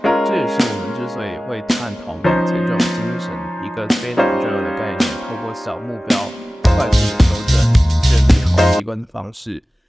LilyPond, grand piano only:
\new Staff \with { instrumentName = "Grand piano" } { \time 4/4 \key f \minor \tempo 4 = 109 <aes des' f' bes'>1 | <f des' ees' c''>2.~ <f des' ees' c''>8 <g des' ees' f' c''>8~ | <g des' ees' f' c''>1 | <aes ees' f' c''>2.~ <aes ees' f' c''>8 <aes ees' f' c''>8 | }